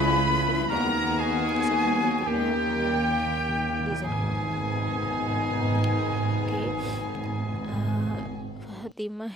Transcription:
Already playing: double bass section C#2, cello section C#2, viola section E3 C#4, french horn section C#4 E4, violin section E4 G#4 B5, oboe B4, flute B5
0.68 cello section D#2, double bass section D#2, timpani D#3, viola section D#3 B3, french horn section B3 D#4, violin section F#4 G#4 A#5, oboe A#4, flute A#5
1.18 oboe G#4, violin section G#5, flute G#5
2.24 double bass section D#2, cello section D#2, timpani D#3, viola section D#3 A#3, violin section G4 A#4 G5, oboe G4, flute G5
2.28 french horn section A#3 C#4
2.35 timpani D#3
2.44 timpani D#3
2.55 timpani D#3
2.65 timpani D#3
2.75 timpani D#3
2.95 timpani D#3
3.06 timpani D#3
3.16 timpani D#3
3.26 timpani D#3
3.37 timpani D#3
3.49 timpani D#3
3.59 timpani D#3
3.69 timpani D#3
3.81 timpani D#3
3.91 timpani D#3
4.03 double bass section G#1, timpani G#2, cello section G#2, violin section D#4 G#4 G#5, oboe G#4, flute G#5
4.07 viola section D#3 B3, french horn section B3 D#4
4.12 timpani G#2
4.19 timpani G#2
4.26 timpani G#2
4.33 timpani G#2
4.40 timpani G#2
4.47 timpani G#2
4.54 timpani G#2
4.61 timpani G#2
4.68 timpani G#2
4.75 timpani G#2
4.81 timpani G#2
4.89 timpani G#2
4.96 timpani G#2
5.03 timpani G#2
5.09 timpani G#2
5.16 timpani G#2
5.23 timpani G#2
5.29 timpani G#2
5.36 timpani G#2
5.42 timpani G#2
5.51 timpani G#2
5.58 timpani G#2
5.64 timpani G#2
5.71 timpani G#2
5.77 timpani G#2
5.84 timpani G#2
5.91 timpani G#2
5.98 timpani G#2
6.05 timpani G#2
6.11 timpani G#2
6.18 timpani G#2
6.25 timpani G#2
6.32 timpani G#2
6.39 timpani G#2
6.46 timpani G#2
6.53 timpani G#2
6.59 timpani G#2
6.66 timpani G#2
6.73 timpani G#2
6.80 timpani G#2
6.87 timpani G#2
6.94 timpani G#2
7.00 timpani G#2
7.07 timpani G#2
7.14 timpani G#2
7.21 timpani G#2
7.27 timpani G#2
7.34 timpani G#2
7.40 timpani G#2
7.47 timpani G#2
7.54 timpani G#2
7.60 timpani G#2
7.67 timpani G#2
7.73 timpani G#2
7.80 timpani G#2
7.87 timpani G#2
7.93 timpani G#2
8.00 timpani G#2
8.07 timpani G#2
8.14 timpani G#2
8.20 timpani G#2

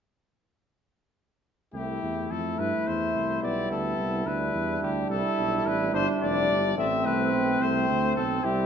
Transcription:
1.74 tuba C2, french horn A3, flugelhorn E4, trumpet G4
2.03 tuba E2
2.31 tuba F2, trumpet A4
2.59 tuba G2, trombone E4, trumpet B4
2.87 tuba E2, trumpet C5
3.15 tuba C2
3.42 tuba B1, french horn G3, trombone B3, trumpet D5
3.70 tuba D2, trumpet A4
3.98 tuba C2
4.26 tuba D2, french horn G3, trombone D4, trumpet B4
4.54 tuba E2
4.82 tuba D2, trumpet G4
5.09 tuba C2, flugelhorn E4, trumpet A4
5.38 tuba B1
5.65 tuba A1, trumpet B4
5.93 tuba G1, flugelhorn D4, trombone E4, trumpet C5
6.22 tuba F1, trumpet D5
6.50 tuba G1
6.77 tuba A1, french horn A3, trombone C4, flugelhorn C4, trumpet E5
7.05 tuba C2, trumpet B4
7.32 tuba B1
7.60 tuba C2, french horn A3, trumpet C5
7.88 tuba D2
8.16 tuba B1, trumpet A4
8.43 tuba C2, french horn G3, trombone E4, trumpet G4

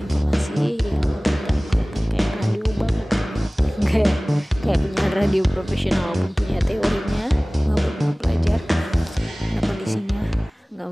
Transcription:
0.10 analog synth bass D2, closed hi-hat
0.21 analog synth bass D2
0.33 analog synth bass D2, snare, closed hi-hat
0.56 analog synth bass D3, closed hi-hat
0.79 kick, closed hi-hat
0.91 analog synth bass D2
1.03 analog synth bass D2, kick, closed hi-hat
1.26 analog synth bass D2, snare, clap, closed hi-hat
1.49 analog synth bass D2, kick, open hi-hat
1.72 analog synth bass A1, kick, closed hi-hat
1.96 analog synth bass A1, closed hi-hat
2.07 analog synth bass A1
2.19 analog synth bass A1, snare, closed hi-hat
2.42 analog synth bass A2, closed hi-hat
2.65 kick, closed hi-hat
2.77 analog synth bass A1
2.89 analog synth bass A1, kick, closed hi-hat
3.12 analog synth bass A1, snare, clap, closed hi-hat
3.35 analog synth bass A1, open hi-hat
3.59 analog synth bass D2, kick, closed hi-hat
3.82 analog synth bass D2, closed hi-hat
3.93 analog synth bass D2
4.05 analog synth bass D2, snare, closed hi-hat
4.28 analog synth bass D3, open hi-hat
4.51 kick, closed hi-hat
4.63 analog synth bass D2
4.75 analog synth bass D2, kick, closed hi-hat
4.98 analog synth bass D2, snare, clap, closed hi-hat
5.21 analog synth bass D2, open hi-hat
5.45 analog synth bass F#1, kick, closed hi-hat
5.68 analog synth bass F#1, closed hi-hat
5.80 analog synth bass F#1
5.91 analog synth bass F#1, snare, closed hi-hat
6.14 analog synth bass F#2, closed hi-hat
6.37 kick, closed hi-hat
6.49 analog synth bass F#1
6.61 analog synth bass F#1, kick, closed hi-hat
6.84 analog synth bass F#1, snare, clap, closed hi-hat
7.07 analog synth bass F#1, open hi-hat
7.31 analog synth bass D2, kick, closed hi-hat
7.54 analog synth bass D2, closed hi-hat
7.66 analog synth bass D2
7.77 analog synth bass D2, snare, closed hi-hat
8.00 analog synth bass D3, closed hi-hat
8.23 analog synth bass E2, kick, closed hi-hat
8.35 analog synth bass E2
8.47 analog synth bass E2, kick, closed hi-hat
8.70 analog synth bass E2, snare, clap, closed hi-hat
8.93 analog synth bass E2, kick, open hi-hat
9.17 analog synth bass A1, kick, crash
9.40 analog synth bass A1
9.52 analog synth bass A1
9.63 analog synth bass A1, snare
9.86 analog synth bass A2
10.10 kick
10.21 analog synth bass A1
10.33 analog synth bass A1, kick

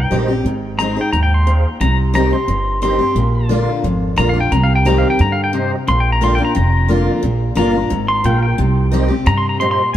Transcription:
Already playing: steel-string acoustic guitar G2
0.00 pedal steel guitar G5
0.10 upright bass A#1, steel-string acoustic guitar D#3 G3 C4 G4, tonewheel organ G4 C5 D#5
0.28 steel-string acoustic guitar C4 G4
0.45 upright bass G#1, steel-string acoustic guitar G#2
0.78 steel-string acoustic guitar G#3 C4 D#4 G#4, tonewheel organ G#4 C5 D#5, pedal steel guitar A#5
0.96 steel-string acoustic guitar D#4 G#4
1.01 pedal steel guitar G5
1.13 upright bass D#2, steel-string acoustic guitar G#2, pedal steel guitar A#5
1.23 pedal steel guitar G5
1.34 pedal steel guitar C6
1.46 steel-string acoustic guitar A#2, tonewheel organ G#4 C5 F5
1.81 upright bass C2, steel-string acoustic guitar C3, pedal steel guitar A#5
2.14 steel-string acoustic guitar D#3 G3 C4 G4, tonewheel organ G4 C5 D#5, pedal steel guitar A#5
2.31 steel-string acoustic guitar C4 G4, pedal steel guitar C6
2.48 upright bass G1, steel-string acoustic guitar G2
2.82 steel-string acoustic guitar D#3 G3 C4 G4, tonewheel organ G4 C5 D#5, pedal steel guitar C6
2.99 steel-string acoustic guitar C4 G4
3.15 upright bass A#1, steel-string acoustic guitar A#2
3.49 steel-string acoustic guitar D3 A#3 D4 F4, tonewheel organ F4 A#4 D5
3.84 upright bass G#1, steel-string acoustic guitar F2
4.16 upright bass A#1, steel-string acoustic guitar D3 A#3 D4 F4, tonewheel organ F4 A#4 D5, pedal steel guitar A#5
4.29 pedal steel guitar F5
4.34 steel-string acoustic guitar D4 F4
4.40 pedal steel guitar G5
4.52 upright bass C2, steel-string acoustic guitar C3, pedal steel guitar A#5
4.63 pedal steel guitar F5
4.75 pedal steel guitar G5
4.85 steel-string acoustic guitar D#3 G3 C4 G4, tonewheel organ G4 C5 D#5, pedal steel guitar A#5
4.98 pedal steel guitar F5
5.10 pedal steel guitar G5
5.19 upright bass G2, steel-string acoustic guitar D3, pedal steel guitar A#5
5.32 pedal steel guitar F5
5.44 pedal steel guitar G5
5.53 steel-string acoustic guitar C3, tonewheel organ G4 C5 D#5, pedal steel guitar C5
5.88 upright bass A#1, steel-string acoustic guitar A#2, pedal steel guitar C6
6.00 pedal steel guitar G5
6.12 pedal steel guitar A#5
6.21 steel-string acoustic guitar D3 A#3 D4 F4, tonewheel organ F4 A#4 D5, pedal steel guitar C6
6.35 steel-string acoustic guitar F4, pedal steel guitar G5
6.40 steel-string acoustic guitar D4
6.45 pedal steel guitar A#5
6.55 upright bass F1, steel-string acoustic guitar F2, pedal steel guitar A#5
6.88 steel-string acoustic guitar D3 A#3 D4 F4, tonewheel organ F4 A#4 D5
7.23 upright bass A#1, steel-string acoustic guitar A#2
7.55 upright bass G1, steel-string acoustic guitar D3 A#3 D4 F4, tonewheel organ F4 A#4 D5, pedal steel guitar A#5
7.73 steel-string acoustic guitar D4 F4
7.90 upright bass G#1, steel-string acoustic guitar G#2
8.08 pedal steel guitar C6
8.24 upright bass A#1, steel-string acoustic guitar A#2, tonewheel organ F4 A#4 F5, pedal steel guitar G5
8.42 pedal steel guitar G5
8.58 upright bass C2, steel-string acoustic guitar C3
8.92 steel-string acoustic guitar D#3 G3 C4 G4, tonewheel organ G4 C5 D#5
9.08 steel-string acoustic guitar C4 G4
9.26 upright bass G2, steel-string acoustic guitar C3, pedal steel guitar A#5
9.38 pedal steel guitar C6
9.49 pedal steel guitar A#5
9.60 steel-string acoustic guitar A#2, tonewheel organ G4 C5 D#5, pedal steel guitar C6
9.71 pedal steel guitar C6

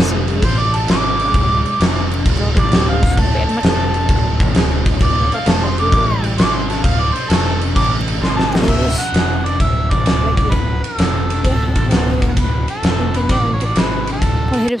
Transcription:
Already playing: picked electric bass F1
0.28 crash
0.42 picked electric bass A1, harmonica C5, kick, crash
0.60 harmonica D5
0.74 harmonica A5, crash
0.88 picked electric bass G#1, harmonica D6, snare, crash
1.19 crash
1.34 picked electric bass D1, kick, crash
1.66 muted picked electric bass stroke, crash
1.80 picked electric bass F1, snare, crash
2.11 crash
2.25 picked electric bass D1, kick, crash
2.57 picked electric bass A1, harmonica D5, kick, crash
2.71 picked electric bass D1, snare, crash
2.89 harmonica F5
3.03 picked electric bass D1, kick, crash
3.17 picked electric bass D1, harmonica A5, kick, crash
3.34 harmonica A5
3.48 muted picked electric bass stroke, crash
3.63 picked electric bass F1, snare, crash
3.94 crash
4.09 picked electric bass D1, kick, crash
4.40 picked electric bass A1, kick, crash
4.55 picked electric bass D1, snare, crash
4.86 picked electric bass D1, kick, snare, crash
5.01 picked electric bass D1, harmonica D5, kick, crash
5.32 harmonica F5, muted picked electric bass stroke, crash
5.46 picked electric bass F1, harmonica A5, snare, crash
5.64 harmonica C6
5.78 harmonica D6, crash
5.92 picked electric bass A1, harmonica D6, kick, crash
6.24 crash
6.38 picked electric bass G#1, harmonica D6, snare, crash
6.54 harmonica C6
6.69 harmonica A5, snare, crash
6.84 picked electric bass D1, harmonica F5, kick, crash
7.00 harmonica D5
7.14 harmonica C5, muted picked electric bass stroke, crash
7.30 picked electric bass F1, harmonica A4, snare, crash
7.61 crash
7.76 picked electric bass A1, harmonica D6, kick, crash
8.08 crash
8.21 picked electric bass G#1, harmonica C6, snare
8.37 harmonica A5, snare
8.55 snare
8.62 snare
8.68 picked electric bass D1, harmonica E5, kick, crash
8.98 harmonica F#5, muted picked electric bass stroke, ride
9.12 picked electric bass F1, snare, ride
9.45 harmonica D5, ride
9.60 picked electric bass D1, harmonica E5, kick, ride
9.90 picked electric bass A1, harmonica D5, kick, ride
10.05 picked electric bass D1, snare, ride
10.37 picked electric bass D1, harmonica D5, kick, ride
10.51 picked electric bass D1, harmonica B4, kick, ride
10.83 harmonica A4, muted picked electric bass stroke, ride
10.98 picked electric bass F1, snare, ride
11.30 ride
11.45 picked electric bass D1, kick, ride
11.75 picked electric bass A1, kick, ride
11.90 picked electric bass D1, snare, ride
12.08 snare
12.22 picked electric bass D1, kick, ride
12.37 picked electric bass D1, harmonica B4, kick, ride
12.68 harmonica A4, muted picked electric bass stroke, ride
12.83 picked electric bass F1, snare, ride
13.14 harmonica B4, ride
13.29 picked electric bass A1, harmonica D5, kick, ride
13.53 harmonica C#5
13.61 harmonica D5, ride
13.75 picked electric bass G#1, snare, ride
13.80 harmonica B4
14.07 ride
14.12 harmonica A4
14.22 picked electric bass D1, kick, ride
14.53 muted picked electric bass stroke, ride

